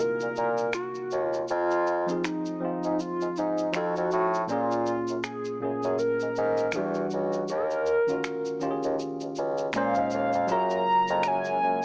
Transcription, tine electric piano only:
0.00 1.50 C3 medium
0.00 1.51 A#3 medium
0.00 1.51 D#4 medium
0.00 1.50 E4 medium
0.00 0.94 F4 medium
0.00 1.50 F#4 medium
2.06 2.53 F3 medium
2.06 2.54 C4 medium
2.06 2.54 D#4 medium
2.11 2.55 G#4 medium
2.60 3.71 F3 medium
2.60 3.74 C4 medium
2.60 3.72 D#4 medium
2.65 3.75 F4 medium
3.72 4.38 F3 medium
3.72 4.38 D#4 medium
3.72 4.39 F#4 medium
3.77 4.40 A4 medium
4.47 5.45 A#2 medium
4.47 5.46 A#3 medium
4.47 5.47 C#4 medium
4.52 5.47 G#4 medium
5.60 6.73 A#2 medium
5.60 6.74 A#3 medium
5.60 6.75 C#4 medium
5.65 6.75 G#4 medium
6.73 7.38 E3 medium
6.73 7.39 D4 medium
6.73 7.39 F#4 medium
6.77 7.40 G3 medium
8.07 8.53 D#3 medium
8.07 8.54 C#4 medium
8.07 8.54 F4 medium
8.11 8.55 F#4 medium
8.60 9.73 D#3 medium
8.60 9.74 C#4 medium
8.60 9.75 F4 medium
8.64 8.70 G4 medium
8.71 9.79 G#4 medium
9.73 10.38 A#2 medium
9.73 10.39 G#3 medium
9.73 10.40 C#4 medium
9.78 10.40 C5 loud
10.47 11.76 F#3 medium
10.47 11.77 F4 medium
10.47 11.77 G#4 medium
10.52 11.78 A#4 medium

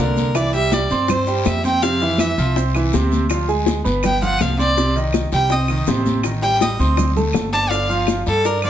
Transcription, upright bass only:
0.00 0.85 C2 medium
0.91 1.42 G2 medium
1.46 2.32 F2 medium
2.38 2.89 C2 medium
2.94 3.79 D2 medium
3.86 4.37 G1 medium
4.41 5.27 C2 medium
5.32 5.83 C2 medium
5.87 6.74 A1 medium
6.79 7.31 D2 medium
7.35 8.21 G1 medium
8.27 8.69 G2 medium

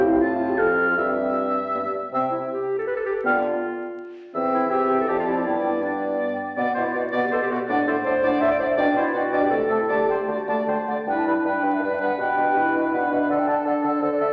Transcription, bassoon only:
0.00 0.61 A2 medium
0.59 0.96 F2 soft
0.97 1.57 G2 soft
1.74 1.83 G2 soft
2.12 2.44 C3 soft
3.25 3.55 D3 soft
4.35 5.04 E2 medium
5.08 5.46 F2 soft
5.45 6.39 G2 soft
6.57 6.66 B2 soft
6.76 6.85 B2 soft
6.95 7.03 B2 soft
7.13 7.22 B2 soft
7.32 7.40 B2 soft
7.51 7.59 B2 soft
7.69 7.77 A2 medium
7.88 7.96 A2 soft
8.05 8.13 A2 soft
8.23 8.32 A2 medium
8.42 8.50 A2 soft
8.60 8.68 A2 soft
8.77 8.86 B2 medium
8.95 9.04 B2 soft
9.13 9.22 B2 soft
9.32 9.40 B2 medium
9.51 9.59 C3 soft
9.70 9.79 C3 soft
9.89 9.98 D3 soft
10.08 10.18 D3 soft
10.28 10.37 D3 soft
10.47 10.56 D3 soft
10.68 10.77 D3 soft
10.88 10.97 D3 soft
11.06 11.15 G2 soft
11.26 11.35 G2 soft
11.45 11.53 G2 soft
11.63 11.72 G2 soft
11.82 11.90 G2 soft
12.00 12.08 G2 soft
12.18 12.27 B2 soft
12.37 12.46 B2 soft
12.55 12.64 B2 soft
12.74 12.83 B2 soft
12.93 13.01 B2 soft
13.11 13.19 B2 soft
13.30 13.38 D3 soft
13.47 13.55 D3 soft
13.65 13.74 D3 soft
13.84 13.92 D3 soft
14.02 14.11 D3 soft
14.20 14.29 D3 soft

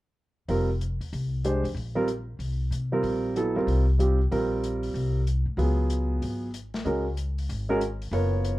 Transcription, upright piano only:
0.48 0.67 G3 soft
0.48 0.67 C4 soft
0.48 0.68 F4 soft
0.48 0.68 A#4 medium
1.45 1.63 G#3 soft
1.45 1.63 D4 soft
1.45 1.63 G4 soft
1.45 1.64 C5 soft
1.96 2.07 G3 medium
1.96 2.07 C4 medium
1.96 2.07 F4 medium
1.96 2.07 A#4 medium
2.92 3.33 G3 medium
2.92 3.33 C4 soft
2.92 3.34 F4 medium
2.92 3.34 A#4 medium
3.36 3.54 F#3 medium
3.36 3.54 B3 soft
3.36 3.55 E4 medium
3.36 3.55 A4 medium
3.55 3.84 G3 medium
3.55 3.84 C4 soft
3.55 3.84 F4 medium
3.55 3.84 A#4 medium
3.99 4.17 G3 soft
3.99 4.18 C4 soft
3.99 4.18 F4 soft
3.99 4.18 G4 soft
4.31 5.20 G3 medium
4.31 5.20 C4 soft
4.31 5.20 F4 soft
4.31 5.20 A#4 medium
5.57 6.47 F#3 medium
5.57 6.47 B3 medium
5.57 6.47 F4 soft
5.57 6.47 G#4 medium
6.85 7.04 G#3 soft
6.85 7.04 C#4 soft
6.85 7.04 F#4 soft
6.85 7.04 A#4 medium
7.69 7.80 G#3 medium
7.69 7.80 C#4 medium
7.69 7.80 F#4 medium
7.69 7.80 A#4 medium
8.12 8.59 B3 soft
8.12 8.59 F4 soft
8.12 8.59 A#4 soft
8.12 8.59 C#5 medium

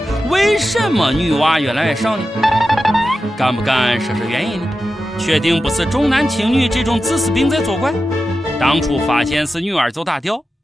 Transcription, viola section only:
0.08 0.25 C#3 medium
0.08 0.24 A3 soft
0.44 0.50 E3 soft
0.44 0.50 C#4 soft
0.61 0.69 A3 soft
0.61 0.68 E4 soft
0.79 0.95 C#3 soft
0.79 0.95 A3 soft
0.96 1.03 A3 soft
0.96 1.03 E4 soft
1.13 1.20 E3 soft
1.13 1.20 C#4 soft
1.31 1.47 C#3 medium
1.31 1.47 A3 soft
1.65 1.72 E3 soft
1.65 1.73 C#4 soft
1.83 1.99 C#3 soft
1.83 1.98 A3 soft
1.99 2.06 A3 soft
1.99 2.07 E4 soft
2.17 2.24 E3 soft
2.17 2.24 C#4 soft
2.35 2.51 C#3 soft
2.35 2.51 A3 soft
2.53 2.60 A3 soft
2.53 2.60 E4 soft
2.70 2.78 E3 soft
2.70 2.77 C#4 soft
2.87 3.04 E3 soft
2.87 3.04 G#3 soft
3.22 3.29 G#3 soft
3.22 3.30 C#4 soft
3.39 3.46 C#4 soft
3.39 3.47 E4 soft
3.57 3.89 G#3 soft
3.92 4.27 F#3 soft
4.27 4.62 E3 soft
4.61 4.96 G#3 soft
4.96 5.31 F#3 soft
5.32 5.67 E3 soft
5.66 5.82 A4 soft
5.83 5.90 A4 soft
6.01 6.08 A4 soft
6.18 6.35 A4 soft
6.53 6.60 A4 soft
6.70 6.86 A4 soft
6.88 6.95 A4 soft
7.05 7.21 A4 soft
7.23 7.30 A4 soft
7.39 7.47 A4 soft
7.57 7.74 A4 soft
7.76 7.83 A4 soft
7.94 8.01 A4 soft
8.11 8.27 A4 soft
8.28 8.35 A4 soft
8.46 8.62 A4 soft
8.64 8.71 A4 soft
8.81 8.88 A4 soft
8.99 9.15 A4 soft

